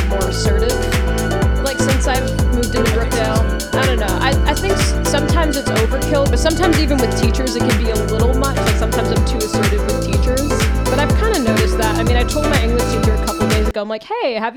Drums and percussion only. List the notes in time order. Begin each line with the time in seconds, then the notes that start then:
0.10 shaker
0.21 open hi-hat, shaker
0.34 closed hi-hat, shaker
0.45 kick, closed hi-hat, shaker
0.59 shaker
0.69 open hi-hat, shaker
0.82 clap, closed hi-hat, shaker
0.93 kick, clap, closed hi-hat, shaker
1.07 shaker
1.18 open hi-hat, shaker
1.31 closed hi-hat, shaker
1.42 kick, closed hi-hat, shaker
1.56 shaker
1.66 open hi-hat, shaker
1.79 closed hi-hat, shaker
1.90 kick, clap, closed hi-hat, shaker
2.04 shaker
2.15 open hi-hat, shaker
2.28 closed hi-hat, shaker
2.39 kick, closed hi-hat, shaker
2.52 shaker
2.63 open hi-hat, shaker
2.76 closed hi-hat, shaker
2.87 kick, clap, closed hi-hat, shaker
3.01 shaker
3.11 open hi-hat, shaker
3.24 closed hi-hat, shaker
3.36 kick, closed hi-hat, shaker
3.49 shaker
3.60 open hi-hat, shaker
3.73 closed hi-hat, shaker
3.84 kick, clap, closed hi-hat, shaker
3.98 shaker
4.08 open hi-hat, shaker
4.21 closed hi-hat, shaker
4.32 kick, closed hi-hat, shaker
4.46 shaker
4.57 open hi-hat, shaker
4.69 clap, closed hi-hat, shaker
4.80 kick, clap, closed hi-hat, shaker
4.94 shaker
5.05 open hi-hat, shaker
5.18 closed hi-hat, shaker
5.29 kick, closed hi-hat, shaker
5.43 shaker
5.53 open hi-hat, shaker
5.66 closed hi-hat, shaker
5.77 kick, clap, closed hi-hat, shaker
5.91 shaker
6.02 open hi-hat, shaker
6.15 closed hi-hat, shaker
6.26 kick, closed hi-hat, shaker
6.40 shaker
6.50 open hi-hat, shaker
6.63 closed hi-hat, shaker
6.74 kick, clap, closed hi-hat, shaker
6.88 shaker
6.99 open hi-hat, shaker
7.12 closed hi-hat, shaker
7.23 kick, closed hi-hat, shaker
7.36 shaker
7.47 open hi-hat, shaker
7.60 closed hi-hat, shaker
7.71 kick, clap, closed hi-hat, shaker
7.85 shaker
7.95 open hi-hat, shaker
8.08 closed hi-hat, shaker
8.19 kick, closed hi-hat, shaker
8.33 shaker
8.44 open hi-hat, shaker
8.56 clap, closed hi-hat, shaker
8.67 kick, clap, closed hi-hat, shaker
8.81 shaker
8.92 open hi-hat, shaker
9.05 closed hi-hat, shaker
9.16 kick, closed hi-hat, tambourine, shaker
9.29 tambourine, shaker
9.40 open hi-hat, tambourine, shaker
9.53 closed hi-hat, tambourine, shaker
9.64 kick, clap, closed hi-hat, tambourine, shaker
9.77 tambourine, shaker
9.89 open hi-hat, tambourine, shaker
10.02 closed hi-hat, tambourine, shaker
10.13 kick, closed hi-hat, tambourine, shaker
10.26 tambourine, shaker
10.37 open hi-hat, tambourine, shaker
10.50 closed hi-hat, tambourine, shaker
10.61 kick, clap, closed hi-hat, shaker
10.74 tambourine, shaker
10.86 open hi-hat, tambourine, shaker
10.99 closed hi-hat, tambourine, shaker
11.10 kick, closed hi-hat, tambourine, shaker
11.23 tambourine, shaker
11.34 open hi-hat, tambourine, shaker
11.47 closed hi-hat, tambourine, shaker
11.58 kick, clap, closed hi-hat, tambourine, shaker
11.72 tambourine, shaker
11.82 open hi-hat, tambourine, shaker
11.95 closed hi-hat, tambourine, shaker
12.07 kick, closed hi-hat, tambourine, shaker
12.20 tambourine, shaker
12.31 open hi-hat, tambourine, shaker
12.43 clap, closed hi-hat, tambourine, shaker
12.54 kick, clap, closed hi-hat, tambourine, shaker
12.68 tambourine, shaker
12.79 open hi-hat, tambourine, shaker
12.92 closed hi-hat, tambourine, shaker
13.03 kick, closed hi-hat, tambourine, shaker
13.17 tambourine, shaker
13.27 open hi-hat, tambourine, shaker
13.41 closed hi-hat, tambourine, shaker
13.51 kick, clap, closed hi-hat, tambourine, shaker
13.65 tambourine, shaker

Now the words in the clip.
more assertive. Like since I've moved into I think so, Brookdale. I don't know. I, I so, think too. s sometimes it's overkill, but sometimes even with teachers, it can be a little much. Like sometimes I'm too assertive with teachers. But I've kind of noticed that. I mean, I told my English teacher a couple days ago, I'm like, hey, have